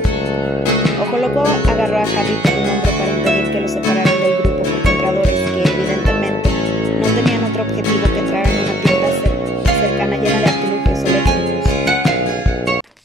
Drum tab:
SH |xx-xxx-xxxxxxxxx|xx-xxxxxxxxxxx-x|xxxxxx-xxx-xxxxx|xx-xxx-xxx-xxx-x|
SD |----o------oo---|----o------oo---|----o------oo---|----o------oo---|
BD |o-------o-----o-|------o-o-o---o-|o-------o-o---o-|o-----o-o-o---o-|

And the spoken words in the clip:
Ojo Loco agarró a Harry por un hombro para impedir que lo separaran del grupo por compradores que, evidentemente, no tenían otro objetivo que entrar en una tienda cercana llena de artilugios eléctricos.